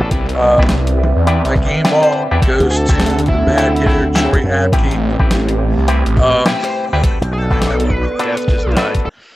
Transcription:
0.00 slap bass A1, clav D4 F#4 A4 B4, lead electric guitar A4
0.11 detuned saw bass C2, analog synth pad C4 B4 D5 E5, clav D4 E4 G4 B4, kick, closed hi-hat
0.29 closed hi-hat
0.58 detuned saw bass C2, clav D4 E4 G4 B4, kick
0.69 snare, closed hi-hat
0.87 closed hi-hat
1.16 detuned saw bass E2
1.27 clav D4 E4 G4 B4, closed hi-hat
1.45 detuned saw bass C2, closed hi-hat
1.55 kick, snare
1.84 clav D4 E4 G4 B4, snare, closed hi-hat
2.02 lead electric guitar C5, closed hi-hat
2.31 detuned saw bass E2, clav D4 E4 G4 B4
2.42 analog synth pad C4 D4 F#5, clav C4 E4 F#4 A4, kick, closed hi-hat
2.60 slap bass D2, closed hi-hat
2.71 lead electric guitar A4
2.89 detuned saw bass D2, clav C4 E4 F#4 A4, kick, snare, closed hi-hat
3.00 snare, closed hi-hat
3.06 closed hi-hat
3.10 closed hi-hat
3.19 closed hi-hat
3.26 lead electric guitar E4, kick, closed hi-hat
3.47 slap bass D2
3.57 clav C4 E4 F#4 A4, closed hi-hat
3.76 lead electric guitar E4, closed hi-hat
3.86 clav C4 E4 F#4 A4, lead electric guitar E4, kick, snare
4.15 clav C4 E4 F#4 A4, snare, closed hi-hat
4.33 slap bass D2, kick, closed hi-hat
4.44 slap bass F#2
4.72 detuned saw bass A1, analog synth pad A3 G4, clav C4 E4 G4 B4, kick, closed hi-hat
4.91 closed hi-hat
5.19 detuned saw bass A1, clav C4 E4 G4 B4, kick
5.31 snare, closed hi-hat
5.49 closed hi-hat
5.77 detuned saw bass C2
5.88 clav C4 E4 G4 B4, closed hi-hat
6.06 detuned saw bass A1, closed hi-hat
6.17 kick, snare
6.46 clav C4 E4 G4 B4, snare, closed hi-hat
6.64 lead electric guitar C5, closed hi-hat
6.93 detuned saw bass D2, clav C4 E4 G4 B4
7.03 analog synth pad B3 A4 D5, clav D4 F#4 A4 B4, kick, closed hi-hat
7.21 slap bass B1, closed hi-hat
7.33 lead electric guitar A4
7.50 detuned saw bass B1, clav D4 F#4 A4 B4, kick, snare
7.62 snare, closed hi-hat
7.80 closed hi-hat
7.90 lead electric guitar B4, kick
8.19 clav D4 F#4 A4 B4, closed hi-hat
8.37 closed hi-hat
8.48 kick, snare
8.66 detuned saw bass B1
8.77 clav D4 F#4 A4 B4, snare, closed hi-hat
8.95 kick, closed hi-hat
9.06 detuned saw bass B1, lead electric guitar A4

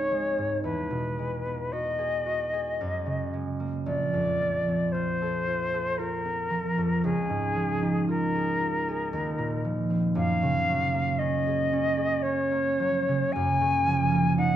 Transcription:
Already playing: harp C#2 G#2 G#3 C4 D#4 F4 G#4, flute C#5
0.12 harp G#3
0.38 harp G#2
0.64 harp E2, flute B4
0.90 harp B2
1.19 harp G#3
1.46 harp B3
1.72 harp F#4, flute D#5
1.99 harp G#4
2.26 harp F#4
2.53 harp G#4
2.81 harp F#2
3.06 harp C#3
3.34 harp G#3
3.60 harp A#3
3.86 harp A#1, flute D5
4.13 harp F2
4.42 harp F3
4.69 harp C4
4.92 harp F4, flute C5
5.22 harp A4
5.47 harp F4
5.74 harp A4
5.98 harp F4, flute A#4
6.25 harp C4
6.50 harp F3
6.78 harp F2
7.04 harp C#2, flute G#4
7.30 harp G#2
7.56 harp F3
7.82 harp D#4
8.09 harp F4, flute A#4
8.35 harp G#4
8.61 harp F4
8.88 harp G#4
9.13 harp D#2
9.38 harp A#2
9.65 harp F3
9.90 harp C4
10.15 harp F#2, flute F5
10.42 harp C#3
10.69 harp F#3
10.94 harp A#3
11.19 harp C#4, flute D#5
11.47 harp G#4
11.73 harp C#4
11.97 harp G#4
12.22 harp C#4, flute C#5
12.51 harp A#3
12.80 harp F#3
13.09 harp C#3
13.32 harp F#2, flute G#5
13.61 harp C#3
13.86 harp F3
14.12 harp A#3
14.38 harp D#4, flute F#5

